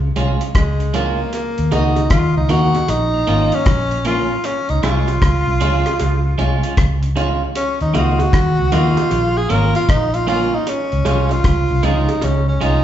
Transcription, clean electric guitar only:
0.16 0.41 G#3 medium
0.16 0.41 C#4 medium
0.16 0.42 F4 medium
0.94 1.18 G#3 medium
0.94 1.19 C#4 medium
0.94 1.19 F4 medium
1.71 1.96 A#3 medium
1.71 1.97 D#4 medium
1.71 1.97 F#4 medium
2.49 2.74 A#3 medium
2.49 2.74 D#4 loud
2.49 2.75 F#4 medium
3.27 3.52 A#3 medium
3.27 3.52 C#4 medium
3.27 3.53 F4 medium
4.05 4.30 A#3 medium
4.05 4.30 C#4 medium
4.05 4.30 F4 medium
4.83 5.08 G#3 medium
4.83 5.08 C#4 medium
4.83 5.08 F4 medium
5.61 5.85 G#3 medium
5.61 5.86 C#4 loud
5.61 5.86 F4 loud
6.38 6.63 G#3 medium
6.38 6.63 C#4 medium
6.38 6.62 F4 medium
6.63 6.75 G#3 soft
6.63 6.75 C#4 soft
6.63 6.74 F4 medium
7.16 7.41 G#3 medium
7.16 7.41 C#4 medium
7.16 7.41 F4 loud
7.94 8.19 A#3 medium
7.94 8.19 D#4 loud
7.94 8.19 F#4 medium
8.72 8.97 A#3 loud
8.72 8.97 D#4 loud
8.72 8.97 F#4 loud
9.50 9.74 A#3 medium
9.50 9.75 C#4 medium
9.50 9.75 F4 medium
10.27 10.52 A#3 medium
10.27 10.52 C#4 medium
10.27 10.53 F4 loud
11.05 11.30 G#3 medium
11.05 11.30 C#4 medium
11.05 11.31 F4 medium
11.83 12.08 G#3 medium
11.83 12.08 C#4 medium
11.83 12.09 F4 medium
12.61 12.83 G#3 medium
12.61 12.83 C#4 medium
12.61 12.83 F4 loud

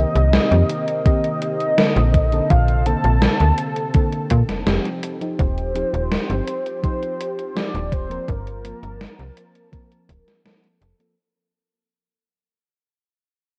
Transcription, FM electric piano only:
0.00 0.47 D#3 medium
0.00 0.47 A#3 medium
0.00 0.47 C4 medium
0.00 0.48 G4 medium
0.51 1.01 D#3 medium
0.51 1.01 A#3 medium
0.51 1.01 C4 medium
0.51 1.02 G4 medium
1.05 1.73 D#3 loud
1.05 1.73 A#3 medium
1.05 1.74 C4 medium
1.05 1.74 G4 loud
1.77 2.27 D3 medium
1.77 2.28 A#3 medium
1.77 2.28 C4 medium
1.77 2.28 A4 loud
2.32 2.82 D3 medium
2.32 2.82 A#3 medium
2.32 2.82 C4 medium
2.32 2.83 A4 medium
2.86 3.36 D3 medium
2.86 3.36 A#3 medium
2.86 3.36 C4 medium
2.86 3.37 A4 medium
3.40 3.90 D3 medium
3.40 3.90 A#3 medium
3.40 3.90 C4 medium
3.40 3.91 A4 medium
3.94 4.62 D3 loud
3.94 4.62 A#3 medium
3.94 4.63 C4 medium
3.94 4.63 A4 loud
4.66 5.16 F3 medium
4.66 5.17 C4 medium
4.66 5.17 D#4 medium
4.66 5.17 G4 loud
5.21 5.71 F3 medium
5.21 5.71 C4 medium
5.21 5.71 D#4 medium
5.21 5.71 G4 medium
5.74 6.25 F3 medium
5.74 6.25 C4 medium
5.74 6.25 D#4 medium
5.74 6.26 G4 medium
6.29 6.79 F3 medium
6.29 6.80 C4 medium
6.29 6.80 D#4 medium
6.29 6.80 G4 medium
6.82 7.51 F3 loud
6.82 7.51 C4 medium
6.82 7.52 D#4 medium
6.82 7.52 G4 loud
7.55 8.06 F3 medium
7.55 8.06 C4 medium
7.55 8.06 D#4 medium
7.55 8.06 G4 loud
8.09 8.60 F3 medium
8.09 8.60 A#3 medium
8.09 8.60 C4 medium
8.09 8.60 A#4 medium
8.63 9.14 F3 medium
8.63 9.14 A#3 medium
8.63 9.14 C4 medium
8.63 9.15 A#4 medium
9.18 9.68 F3 medium
9.18 9.68 A#3 medium
9.18 9.69 C4 medium
9.18 9.69 A#4 medium
9.72 10.40 F3 loud
9.72 10.41 A#3 medium
9.72 10.41 C4 medium
9.72 10.41 A#4 loud
10.44 10.95 F3 medium
10.44 10.95 A#3 medium
10.44 10.95 C4 medium
10.44 10.96 A4 loud
10.99 11.15 F3 medium
10.99 11.15 A#3 medium
10.99 11.15 C4 medium
10.99 11.16 A4 medium

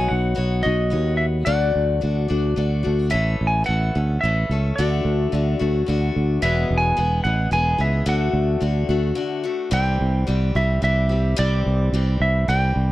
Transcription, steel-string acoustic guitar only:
0.00 0.33 B3 medium
0.00 0.34 D#4 medium
0.00 0.35 F#4 medium
0.00 0.36 C#5 medium
0.35 0.64 B3 medium
0.35 0.64 D#4 medium
0.35 0.63 F#4 medium
0.35 0.62 C#5 medium
0.63 0.90 D#4 soft
0.63 0.90 F#4 soft
0.63 0.91 C#5 soft
0.90 1.46 B3 medium
0.90 1.46 D#4 soft
0.90 1.45 F#4 medium
0.90 1.46 C#5 medium
1.46 2.02 D3 medium
1.46 2.02 F#3 medium
1.46 2.00 A3 medium
1.46 2.01 D4 medium
1.46 2.01 F#4 medium
1.46 2.02 D5 medium
2.01 2.29 A3 medium
2.01 2.28 D4 medium
2.01 2.29 F#4 medium
2.01 2.27 D5 medium
2.28 2.55 A3 soft
2.28 2.56 D4 soft
2.28 2.56 F#4 soft
2.28 2.57 D5 medium
2.56 2.84 A3 medium
2.56 2.83 D4 medium
2.56 2.82 F#4 medium
2.56 2.82 D5 medium
2.83 3.09 A3 soft
2.83 3.10 D4 soft
2.83 3.11 F#4 soft
2.83 3.11 D5 soft
3.10 3.66 A2 medium
3.10 3.63 E3 medium
3.10 3.65 A3 medium
3.10 3.65 C#4 medium
3.10 3.66 A4 medium
3.64 3.93 E3 medium
3.64 3.94 A3 medium
3.64 3.94 C#4 medium
3.64 3.94 A4 medium
3.95 4.23 A3 soft
3.95 4.23 C#4 soft
3.95 4.23 A4 soft
4.23 4.50 E3 medium
4.23 4.51 A3 soft
4.23 4.51 C#4 medium
4.23 4.50 A4 medium
4.51 4.78 A3 soft
4.51 4.79 C#4 soft
4.51 4.78 A4 soft
4.78 5.31 D3 medium
4.78 5.32 A3 medium
4.78 5.33 D4 medium
4.78 5.34 F#4 medium
5.32 5.60 D3 soft
5.32 5.60 A3 medium
5.32 5.59 D4 medium
5.32 5.58 F#4 medium
5.59 5.87 A3 soft
5.59 5.87 D4 soft
5.59 5.87 F#4 medium
5.86 6.42 D3 medium
5.86 6.42 A3 medium
5.86 6.43 D4 medium
5.86 6.43 F#4 medium
6.42 6.97 E2 medium
6.42 6.97 B2 medium
6.42 6.96 E3 medium
6.42 6.95 G#3 medium
6.42 6.96 B3 medium
6.42 6.97 G#4 medium
6.97 7.24 E3 soft
6.97 7.24 G#3 medium
6.97 7.23 B3 medium
6.97 7.23 G#4 medium
7.24 7.50 E3 soft
7.24 7.51 G#3 soft
7.24 7.51 B3 soft
7.24 7.52 G#4 soft
7.51 7.79 E3 medium
7.51 7.79 G#3 medium
7.51 7.78 B3 medium
7.51 7.77 G#4 medium
7.78 8.05 E3 soft
7.78 8.06 G#3 soft
7.78 8.06 B3 soft
7.78 8.06 G#4 soft
8.06 8.59 D3 medium
8.06 8.60 A3 medium
8.06 8.61 D4 medium
8.06 8.61 F#4 medium
8.60 8.89 D3 medium
8.60 8.89 A3 medium
8.60 8.89 D4 medium
8.60 8.88 F#4 medium
8.89 9.14 A3 soft
8.89 9.16 D4 soft
8.89 9.16 F#4 medium
9.15 9.44 D3 medium
9.15 9.44 A3 medium
9.15 9.44 D4 medium
9.15 9.42 F#4 medium
9.44 9.71 A3 soft
9.44 9.72 D4 medium
9.44 9.72 F#4 medium
9.71 10.27 C3 medium
9.71 10.26 E3 medium
9.71 10.27 G3 medium
9.71 10.28 C4 medium
9.71 10.28 G4 medium
10.27 10.55 E3 medium
10.27 10.55 G3 medium
10.27 10.55 C4 medium
10.27 10.54 G4 medium
10.55 10.82 G3 soft
10.55 10.83 C4 soft
10.55 10.83 G4 medium
10.82 11.10 E3 medium
10.82 11.10 G3 medium
10.82 11.09 C4 medium
10.82 11.08 G4 medium
11.09 11.36 G3 soft
11.09 11.36 C4 soft
11.09 11.37 G4 soft
11.36 11.92 C3 medium
11.36 11.92 E3 medium
11.36 11.94 G3 medium
11.36 11.93 C4 loud
11.36 11.95 G4 medium
11.94 12.47 E3 medium
11.94 12.49 G3 medium
11.94 12.49 C4 medium
11.94 12.49 G4 medium
12.48 12.91 E3 medium
12.48 12.91 G3 medium
12.48 12.91 C4 medium
12.48 12.91 G4 medium

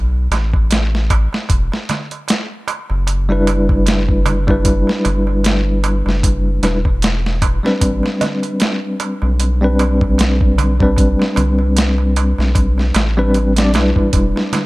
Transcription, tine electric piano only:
3.29 4.43 G3 medium
3.29 4.43 D4 medium
3.29 4.44 E4 medium
3.29 4.44 B4 loud
4.47 6.58 G3 medium
4.47 6.59 D4 medium
4.47 6.60 E4 medium
4.47 6.60 B4 loud
6.63 6.77 G3 medium
6.63 6.77 D4 medium
6.63 6.77 E4 medium
6.63 6.78 B4 medium
7.63 9.56 G3 medium
7.63 9.57 C4 medium
7.63 9.57 D4 medium
7.63 9.58 B4 medium
9.61 10.75 G3 medium
9.61 10.75 C4 medium
9.61 10.76 D4 medium
9.61 10.76 B4 medium
10.80 12.90 G3 medium
10.80 12.91 C4 medium
10.80 12.92 D4 medium
10.80 12.92 B4 medium
13.17 13.51 G3 medium
13.17 13.52 C4 medium
13.17 13.52 D4 medium
13.17 13.52 B4 loud
13.57 13.70 G3 medium
13.57 13.70 C4 medium
13.57 13.70 D4 medium
13.57 13.71 D5 medium
13.74 14.66 D4 medium
13.74 14.66 E4 medium
13.74 14.66 B4 medium

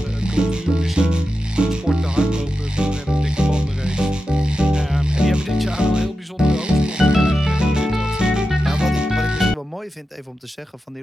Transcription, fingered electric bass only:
0.06 0.55 A1 loud
0.66 0.91 E2 medium
0.96 1.21 E2 loud
1.27 1.75 A1 loud
1.87 2.11 E2 medium
2.16 2.41 A1 medium
2.47 2.95 G1 loud
3.07 3.32 D2 medium
3.38 3.62 D2 loud
3.67 4.16 G1 loud
4.29 4.53 D2 medium
4.59 4.83 D2 medium
4.90 5.38 D2 loud
5.49 5.73 A1 medium
5.79 6.03 A1 loud
6.39 6.50 D2 loud
6.70 6.81 D2 medium
6.99 7.11 D2 medium
7.14 7.26 D2 medium
7.29 7.78 D2 medium
7.90 8.14 A1 medium
8.19 8.44 A1 medium
8.50 8.98 D2 medium
9.10 9.34 A1 medium
9.40 9.54 A1 loud

